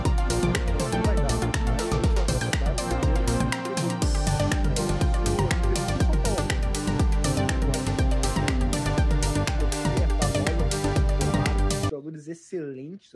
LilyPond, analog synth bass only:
\new Staff \with { instrumentName = "Analog synth bass" } { \clef bass \time 4/4 \key g \minor \tempo 4 = 121 r8 bes,,16 bes,,16 r16 f,,16 r16 bes,,16 r8 bes,,16 bes,,16 r16 bes,,16 r16 bes,,16 | r8 bes,,16 bes,,16 r16 f,,16 r16 bes,,16 r8 bes,,16 bes,,16 r4 | r8 g,,16 g,,16 r16 f,,16 r16 g,,16 r8 g,,16 g,,16 r16 g,,16 r16 g,,16 | r8 g,,16 g,,16 r16 f,,16 r16 g,,16 r8 g,,16 g,,16 r16 g,,16 r16 g,,16 |
r8 g,,16 g,,16 r16 f,,16 r16 g,,16 r8 g,,16 g,,16 r16 g,,16 r16 g,,16 | r8 g,,16 g,,16 r16 f,,16 r16 g,,16 r8 d,16 g,,16 r16 g,,16 r16 g,,16 | }